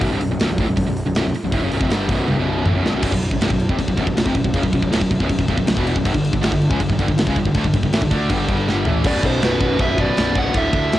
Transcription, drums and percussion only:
0.01 kick, open hi-hat
0.21 open hi-hat
0.40 snare, open hi-hat
0.58 kick, open hi-hat
0.77 kick, open hi-hat
0.97 open hi-hat
1.15 snare, open hi-hat
1.35 open hi-hat
1.52 kick, open hi-hat
1.72 open hi-hat
1.81 kick
1.91 snare, open hi-hat
2.09 kick, open hi-hat
2.28 high tom
2.66 mid tom
2.86 snare
3.03 kick, crash
3.12 kick
3.22 crash
3.31 kick
3.41 snare, crash
3.50 kick
3.60 crash
3.69 kick
3.79 kick, crash
3.88 kick
3.98 kick, crash
4.07 kick
4.17 snare, crash
4.26 kick
4.35 kick, crash
4.44 kick
4.54 kick, crash
4.63 kick
4.73 kick, crash
4.82 kick
4.92 snare, crash
5.01 kick
5.11 kick, crash
5.20 kick
5.29 kick, crash
5.39 kick
5.48 kick, crash
5.58 kick
5.67 snare, crash
5.77 kick
5.87 crash
5.96 kick
6.05 kick, crash
6.14 kick
6.24 crash
6.33 kick
6.43 snare, crash
6.52 kick
6.62 crash
6.71 kick
6.80 kick, crash
6.90 kick
6.99 kick, crash
7.08 kick
7.18 snare, crash
7.27 kick
7.36 kick, crash
7.46 kick
7.54 kick, crash
7.64 kick
7.74 kick, crash
7.83 kick
7.93 snare, crash
8.02 kick
8.11 kick, crash
8.30 kick, crash
8.49 kick, crash
8.69 snare
8.85 floor tom
9.04 kick, crash, china
9.23 kick
9.42 snare, china
9.61 kick
9.79 kick, china
9.98 kick
10.17 snare, china
10.36 kick
10.54 kick, china
10.73 kick
10.92 snare, china

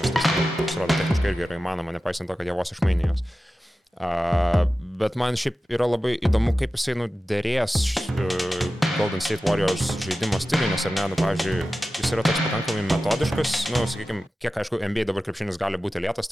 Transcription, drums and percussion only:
0.03 closed hi-hat, high bongo, low conga
0.16 cross-stick
0.25 snare, clap, closed hi-hat
0.37 high bongo, high conga
0.58 high bongo, high conga
0.68 closed hi-hat
0.89 snare, closed hi-hat, high bongo, high conga
1.11 kick
2.82 kick
3.04 kick
4.32 kick
4.54 kick
6.25 kick
6.47 kick
7.75 kick
7.97 kick, closed hi-hat
8.09 low conga
8.17 low conga
8.30 closed hi-hat
8.39 closed hi-hat
8.52 closed hi-hat
8.61 closed hi-hat, low conga
8.82 snare, closed hi-hat
9.25 closed hi-hat
9.46 closed hi-hat, high conga
9.68 kick, closed hi-hat
9.80 low conga
9.89 kick, low conga
10.02 closed hi-hat
10.11 closed hi-hat
10.23 closed hi-hat
10.32 closed hi-hat, low conga
10.54 snare, closed hi-hat
10.97 closed hi-hat
11.18 kick, closed hi-hat, high conga
11.39 kick, closed hi-hat
11.52 low conga
11.61 low conga
11.73 closed hi-hat
11.82 closed hi-hat
11.94 closed hi-hat
12.03 closed hi-hat, low conga
12.25 snare, closed hi-hat
12.68 closed hi-hat
12.90 closed hi-hat, high conga
13.11 kick, closed hi-hat
13.23 low conga
13.32 kick, low conga
13.44 closed hi-hat
13.54 closed hi-hat
13.66 closed hi-hat
13.75 closed hi-hat, low conga

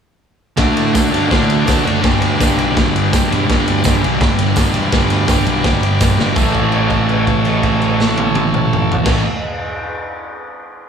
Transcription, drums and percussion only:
0.57 kick, snare, ride
0.77 ride
0.95 kick, snare, ride, tambourine
1.14 ride
1.31 kick, snare, ride
1.50 ride
1.67 kick, snare, ride, tambourine
1.87 ride
2.04 kick, snare, ride
2.22 ride
2.40 kick, snare, ride, tambourine
2.58 ride
2.77 kick, snare, ride
2.96 ride
3.13 kick, snare, ride, tambourine
3.32 ride
3.50 kick, snare, ride
3.68 ride
3.84 kick, snare, ride, tambourine
4.04 ride
4.21 kick, snare, ride
4.39 ride
4.56 kick, snare, ride, tambourine
4.74 ride
4.92 kick, snare, ride
5.10 ride
5.28 kick, snare, ride, tambourine
5.46 ride
5.64 kick, snare, ride
5.83 ride
6.01 kick, snare, ride, tambourine
6.19 snare
6.36 kick, crash, tambourine
6.55 kick, crash
6.72 crash
6.90 kick, crash
7.09 crash
7.27 kick, crash
7.45 crash
7.63 kick, crash
7.82 crash
8.00 snare
8.18 high tom
8.35 high tom
8.54 mid tom
8.73 mid tom
8.92 floor tom
9.05 kick, snare, crash

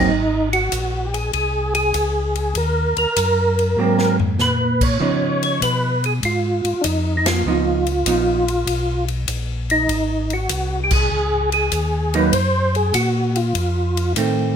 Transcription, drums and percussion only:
0.53 ride
0.72 kick, hi-hat pedal, ride
1.14 ride
1.33 kick, ride
1.75 ride
1.94 kick, hi-hat pedal, ride
2.36 ride
2.55 kick, ride
2.97 ride
3.16 kick, hi-hat pedal, ride
3.59 ride
3.99 snare
4.20 floor tom
4.39 snare, hi-hat pedal
4.81 kick, crash
5.00 kick
5.43 ride
5.62 kick, hi-hat pedal, ride
6.04 ride
6.23 kick, ride
6.65 ride
6.84 kick, hi-hat pedal, ride
7.26 snare, ride
7.87 ride
8.06 kick, hi-hat pedal, ride
8.48 ride
8.67 kick, ride
9.08 ride
9.28 kick, hi-hat pedal, ride
9.70 ride
9.89 kick, ride
10.30 ride
10.49 kick, hi-hat pedal, ride
10.91 kick, crash
11.52 ride
11.72 kick, hi-hat pedal, ride
12.14 ride
12.33 kick, ride
12.75 ride
12.94 kick, hi-hat pedal, ride
13.36 ride
13.55 kick, ride
13.97 ride
14.16 kick, hi-hat pedal, ride

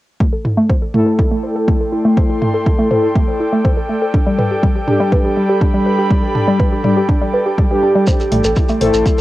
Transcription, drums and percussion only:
0.20 kick
0.45 mid tom
0.70 kick
0.94 mid tom
1.19 kick
1.68 kick
2.17 kick
2.42 mid tom
2.66 kick
2.91 mid tom
3.16 kick
3.65 kick
4.14 kick
4.39 mid tom
4.63 kick
4.88 mid tom
5.12 kick
5.61 kick
6.11 kick
6.35 mid tom
6.60 kick
6.84 mid tom
7.09 kick
7.58 kick
8.07 kick, closed hi-hat, shekere
8.20 closed hi-hat, shekere
8.32 closed hi-hat, mid tom
8.44 closed hi-hat, shekere
8.56 kick, closed hi-hat, shekere
8.69 closed hi-hat, shekere
8.81 closed hi-hat, mid tom
8.94 closed hi-hat, shekere
9.06 kick, closed hi-hat, shekere

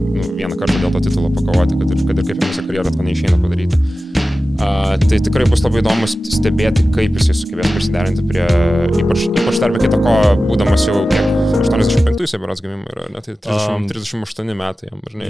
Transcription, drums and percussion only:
0.23 shaker
0.50 shaker
0.67 snare, closed hi-hat, shaker
1.10 shaker
1.37 shaker
1.54 kick, closed hi-hat, shaker
1.97 shaker
2.24 shaker
2.41 snare, closed hi-hat, shaker
2.84 shaker
3.27 kick, closed hi-hat, shaker
3.70 shaker
3.72 kick, shaker
3.97 shaker
4.15 snare, closed hi-hat, shaker
4.58 shaker
4.85 shaker
5.01 kick, closed hi-hat, shaker
5.45 kick, closed hi-hat, shaker
5.72 shaker
5.89 snare, closed hi-hat, shaker
6.32 shaker
6.58 shaker
6.76 kick, closed hi-hat, shaker
7.18 closed hi-hat, shaker
7.20 kick, shaker
7.45 shaker
7.63 snare, closed hi-hat, shaker
8.06 shaker
8.32 shaker
8.49 kick, closed hi-hat, shaker
8.93 shaker
9.20 shaker
9.36 snare, closed hi-hat, shaker
9.80 shaker
10.23 kick, closed hi-hat, shaker
10.66 shaker
10.68 kick, shaker
10.93 shaker
11.11 snare, closed hi-hat, shaker
11.54 shaker
11.81 shaker
11.97 kick, closed hi-hat, shaker

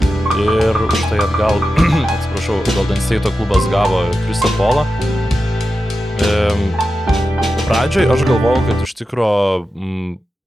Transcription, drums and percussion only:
0.02 kick, ride
0.31 ride
0.61 ride
0.90 snare, ride
1.21 ride
1.49 ride
1.78 kick, ride
2.08 ride
2.37 ride
2.65 snare, ride
2.96 ride
3.26 ride
3.54 kick, ride
3.85 ride
4.13 ride
4.42 snare, ride
4.71 ride
5.01 ride
5.31 kick, ride
5.60 ride
5.90 ride
6.19 snare, ride
6.49 ride
6.80 ride
7.09 kick, snare
7.42 snare
7.57 snare
7.72 snare
7.99 high tom
8.13 high tom
8.27 high tom
8.55 high tom
8.71 mid tom

